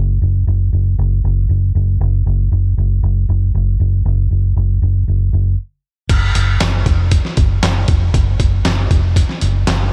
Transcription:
Already playing: fingered electric bass F#1
0.22 fingered electric bass F#1
0.47 fingered electric bass F#1
0.73 fingered electric bass F#1
0.98 fingered electric bass F#1
1.24 fingered electric bass F#1
1.49 fingered electric bass F#1
1.75 fingered electric bass F#1
2.01 fingered electric bass F#1
2.26 fingered electric bass F#1
2.52 fingered electric bass F#1
2.78 fingered electric bass F#1
3.03 fingered electric bass F#1
3.29 fingered electric bass F#1
3.54 fingered electric bass F#1
3.80 fingered electric bass F#1
4.05 fingered electric bass F#1
4.31 fingered electric bass F#1
4.56 fingered electric bass F#1
4.82 fingered electric bass F#1
5.08 fingered electric bass F#1
5.33 fingered electric bass F#1
6.09 fingered electric bass F#1, kick, closed hi-hat, crash
6.35 fingered electric bass F#1, closed hi-hat
6.60 fingered electric bass F#1, snare, clap, closed hi-hat
6.86 fingered electric bass F1, kick, closed hi-hat
7.11 kick, closed hi-hat
7.25 snare
7.37 fingered electric bass F#1, kick, closed hi-hat
7.63 fingered electric bass F#1, snare, clap, closed hi-hat
7.88 fingered electric bass F1, kick, closed hi-hat
8.14 fingered electric bass F#1, kick, closed hi-hat
8.40 fingered electric bass F#1, kick, closed hi-hat
8.65 fingered electric bass F#1, snare, clap, closed hi-hat
8.91 fingered electric bass F1, kick, closed hi-hat
9.16 kick, closed hi-hat
9.29 snare
9.41 fingered electric bass F#1, closed hi-hat
9.67 fingered electric bass F#1, snare, clap, closed hi-hat

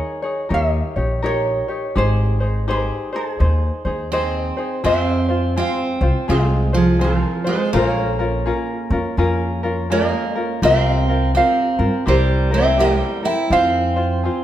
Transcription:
Already playing: ukulele D#4 G#4 A#4 C#5 F5
0.22 ukulele D#4 G#4 C#5
0.49 upright bass D#2, ukulele D#4 G4 A#4 C#5
0.54 ukulele D#5
0.96 upright bass A#1, ukulele D#4 G4 C#5
1.22 ukulele D#4 G4 A#4 C#5
1.68 ukulele D#4 G4 C#5
1.95 upright bass G#1, ukulele D#4 G4 G#4 C5
2.40 ukulele D#4 G#4 C5
2.68 ukulele D#4 G4 G#4 A#4 C5
3.13 ukulele D#4 G#4 C5
3.39 upright bass D#2, ukulele D#4 G#4 C5
3.85 upright bass D#2, ukulele D#4 G#4 C5
4.12 steel-string acoustic guitar C4, ukulele D#4 G#4 C5 D#5
4.57 ukulele D#4 G#4 C5
4.84 upright bass F2, ukulele C4 F4 G#4 C5 F5, steel-string acoustic guitar C4
5.29 ukulele C4 F4 C5
5.56 ukulele C4 F4 G#4 C5 F5, steel-string acoustic guitar C4
6.01 upright bass C2, ukulele C4 F4 C5
6.28 upright bass C2, steel-string acoustic guitar G#3, ukulele C4 F4 G#4 C5
6.73 steel-string acoustic guitar F3, ukulele C4 F4 C5
6.77 ukulele G#4
6.99 steel-string acoustic guitar F3, ukulele C4 F4 G#4 C5
7.04 ukulele F4 A#4
7.44 steel-string acoustic guitar G#3, ukulele C4 F4 C5
7.49 ukulele G#4 C5
7.73 upright bass A#1, steel-string acoustic guitar A#3, ukulele C#4 F4 G#4 A#4 C5
7.87 ukulele C#5
8.19 ukulele C#4 F4 A#4
8.46 ukulele C#4 F4 G#4 A#4
8.90 upright bass F2, ukulele C#4 F4 A#4
9.17 upright bass F2, ukulele C#4 F4 G#4 A#4
9.63 ukulele C#4 F4 A#4
9.90 steel-string acoustic guitar A#3, ukulele C#4 F4 G#4 A#4 D#5
10.35 ukulele C#4 F4 A#4
10.62 upright bass C2, ukulele C4 F4 G4 A#4 C5 F5, steel-string acoustic guitar C4
11.09 ukulele C4 F4 A#4
11.35 steel-string acoustic guitar C4, ukulele C4 F4 G4 A#4 C5 F5
11.79 upright bass G2, ukulele C4 F4 A#4
12.06 upright bass C2, steel-string acoustic guitar G3, ukulele C4 E4 G4 A#4 C5
12.51 ukulele C4 E4 A#4 C5 E5, steel-string acoustic guitar C4
12.78 steel-string acoustic guitar G3, ukulele C4 E4 G4 A#4 C5
13.23 ukulele C4 E4 A#4 E5 G5, steel-string acoustic guitar E4
13.50 upright bass F2, ukulele C4 F4 G#4 C5 F5, steel-string acoustic guitar C4
13.96 ukulele C4 F4 C5
14.24 ukulele C4 F4 G#4 C5

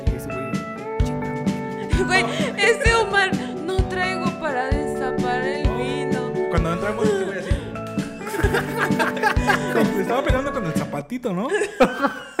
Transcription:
0.06 steel-string acoustic guitar A2 E3 A3 C#4 A4, kick, snare
0.30 pedal steel guitar E5, snare
0.52 steel-string acoustic guitar E3 A3 C#4 A4, pedal steel guitar E5, snare, hi-hat pedal
0.76 steel-string acoustic guitar A3 C#4 A4, pedal steel guitar A4, snare
0.99 steel-string acoustic guitar G2 D3 G3 B3 D4 G4, kick, snare
1.22 pedal steel guitar A4, snare
1.35 snare
1.44 steel-string acoustic guitar G3 B3 D4 G4, pedal steel guitar A4, snare, hi-hat pedal
1.70 snare
1.82 snare
1.92 steel-string acoustic guitar G2 D3 G3 B3 D4 G4, pedal steel guitar B4, kick, snare
2.15 pedal steel guitar E5, snare
2.37 steel-string acoustic guitar G3 B3 D4 G4, snare, hi-hat pedal
2.61 steel-string acoustic guitar G3 B3 D4 G4, pedal steel guitar D5, snare
2.84 steel-string acoustic guitar E2 B2 E3 G3 B3 G4, pedal steel guitar E5, kick, snare
3.09 snare
3.30 steel-string acoustic guitar E3 G3 B3 G4, snare, hi-hat pedal
3.54 steel-string acoustic guitar E3 G3 B3 G4, snare
3.67 snare
3.77 steel-string acoustic guitar E2 B2 E3 G3 B3 G4, kick, snare
3.90 snare
4.02 pedal steel guitar E5, snare
4.24 steel-string acoustic guitar E3 G3 B3 G4, snare, hi-hat pedal
4.47 steel-string acoustic guitar E3 G3 B3 G4, pedal steel guitar A4, snare
4.71 steel-string acoustic guitar D3 A3 D4 F#4, kick, snare
4.95 pedal steel guitar A4, snare
5.17 steel-string acoustic guitar D3 A3 D4 F#4, pedal steel guitar A4, snare, hi-hat pedal
5.40 steel-string acoustic guitar A3 D4 F#4, snare
5.53 snare
5.64 steel-string acoustic guitar D3 A3 D4 F#4, pedal steel guitar B4, kick, snare
5.88 pedal steel guitar A4, snare
6.10 steel-string acoustic guitar D3 A3 D4 F#4, snare, hi-hat pedal
6.33 steel-string acoustic guitar A3 D4 F#4, pedal steel guitar A4, snare
6.57 steel-string acoustic guitar A2 E3 A3 C#4 A4, pedal steel guitar C#5, kick, snare
6.81 snare
7.03 steel-string acoustic guitar E3 A3 C#4 A4, snare, hi-hat pedal
7.27 snare
7.39 snare
7.50 steel-string acoustic guitar A2 E3 A3 C#4 A4, kick, snare
7.74 pedal steel guitar E5, snare
7.96 steel-string acoustic guitar E3 A3 C#4 A4, snare, hi-hat pedal
8.20 steel-string acoustic guitar A3 C#4 A4, pedal steel guitar A4, snare
8.43 steel-string acoustic guitar G2 D3 G3 B3 D4 G4, kick, snare
8.67 pedal steel guitar A4, snare
8.89 steel-string acoustic guitar G3 B3 D4 G4, snare, hi-hat pedal
9.14 snare
9.25 snare
9.35 steel-string acoustic guitar G2 D3 G3 B3 D4 G4, pedal steel guitar B4, kick, snare
9.60 pedal steel guitar B4, snare
9.82 steel-string acoustic guitar G3 B3 D4 G4, pedal steel guitar A4, snare, hi-hat pedal
10.05 steel-string acoustic guitar G3 B3 D4 G4, pedal steel guitar B4, snare
10.29 steel-string acoustic guitar A2 E3 A3 C#4 A4, pedal steel guitar C#5, kick, snare
10.53 snare
10.74 steel-string acoustic guitar E3 A3 C#4 A4, snare, hi-hat pedal
10.97 steel-string acoustic guitar A4

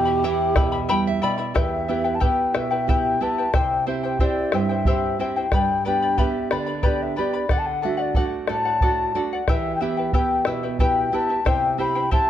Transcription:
Already playing: nylon-string guitar E2 B2, pan flute G4, quena G5
0.05 charango E4 E5 B5
0.24 nylon-string guitar E3, charango E4 G4 E5 G5 B5, bombo rim
0.56 nylon-string guitar B2, charango E4 E5 G5 B5, bombo rim, bombo low
0.72 charango E4 E5 B5
0.89 nylon-string guitar G3 G5, charango E4 G4 E5 G5 B5
1.07 nylon-string guitar E5
1.22 nylon-string guitar B2 D5, charango E4 E5 G5 B5
1.38 charango E4 E5 B5, bombo rim
1.54 nylon-string guitar E2, charango E4 G4 B4 E5 G5, quena E5, bombo rim, bombo low
1.88 nylon-string guitar B3 E4 G4, charango E4 B4 E5 G5
2.04 charango E4 B4 G5
2.15 quena A5
2.20 nylon-string guitar B3 E4 G4, charango E4 G4 B4 E5 G5, quena G5, bombo low
2.54 nylon-string guitar B2, charango E4 B4 E5 G5, quena E5, bombo rim
2.71 charango E4 B4 G5
2.87 nylon-string guitar B3 E4 G4, charango E4 G4 B4 E5 G5, quena G5, bombo low
3.20 nylon-string guitar B3 E4 G4, charango E4 B4 E5 G5, quena A5
3.38 charango E4 B4 G5
3.53 nylon-string guitar C3, charango E4 G4 C5 E5 G5, quena G5, bombo rim, bombo low
3.87 nylon-string guitar C4 E4 G4, charango E4 C5 E5 G5, quena E5
4.04 charango E4 C5 G5
4.19 nylon-string guitar C4 E4 G4, charango E4 G4 C5 E5 G5, quena D5, bombo low
4.52 nylon-string guitar G2, charango E4 C5 E5 G5, quena E5, bombo rim
4.69 charango E4 C5 G5
4.85 nylon-string guitar C4 E4 G4, charango E4 G4 C5 E5 G5, bombo low
5.19 nylon-string guitar C4 E4 G4, charango E4 C5 E5 G5
5.36 charango E4 C5 G5
5.52 nylon-string guitar G2, charango G4 B4 D5 G5 B5, quena G5, bombo rim, bombo low
5.85 nylon-string guitar B3 D4 G4, charango B4 D5 G5 B5, quena G5
6.02 charango B4 D5 B5
6.18 nylon-string guitar B3 D4 G4, charango G4 B4 D5 G5 B5, quena E5, bombo low
6.51 nylon-string guitar D3, charango B4 D5 G5 B5, quena D5, bombo rim
6.66 charango B4 D5 B5
6.83 nylon-string guitar B3 D4 G4, charango G4 B4 D5 G5 B5, quena D5, bombo low
7.02 quena E5
7.16 nylon-string guitar B3 D4 G4, charango B4 D5 G5 B5, quena D5
7.33 charango B4 D5 B5
7.49 nylon-string guitar D3, charango A4 D5 F#5, quena F#5, bombo rim, bombo low
7.58 quena A5
7.66 quena F#5
7.82 nylon-string guitar A3 D4 F#4, charango A4 D5 F#5, quena E5
7.97 charango D5 F#5, bombo rim
8.02 quena D5
8.14 nylon-string guitar A3 D4 F#4, charango A4 D5 F#5, quena F#5, bombo low
8.48 nylon-string guitar A2, charango A4 D5 F#5, quena A5, bombo rim
8.65 charango D5 F#5, bombo rim
8.81 nylon-string guitar A3 D4 F#4, charango A4 D5 F#5, bombo low
9.15 nylon-string guitar A3 D4 F#4, charango A4 D5 F#5
9.33 charango D5 F#5
9.48 nylon-string guitar E3, charango E4 G4 B4 E5 G5, quena E5, bombo rim, bombo low
9.75 quena G5
9.81 nylon-string guitar B3 E4 G4, charango E4 B4 E5 G5, quena E5
9.97 charango E4 B4 G5
10.13 nylon-string guitar B3 E4 G4, charango E4 G4 B4 E5 G5, quena G5, bombo low
10.45 nylon-string guitar B2, charango E4 B4 E5 G5, quena E5, bombo rim
10.63 charango E4 B4 G5
10.79 nylon-string guitar B3 E4 G4, charango E4 G4 B4 E5 G5, quena G5, bombo low
11.12 nylon-string guitar B3 E4 G4, charango E4 B4 E5 G5, quena A5
11.29 charango E4 B4 G5
11.45 nylon-string guitar C3, charango E4 G4 C5 E5 G5, quena G5, bombo rim, bombo low
11.78 nylon-string guitar C4 E4 G4, charango E4 C5 E5 G5, quena B5
11.95 charango E4 C5 G5
12.11 nylon-string guitar C4 E4 G4, charango E4 G4 C5 E5 G5, quena A5, bombo low

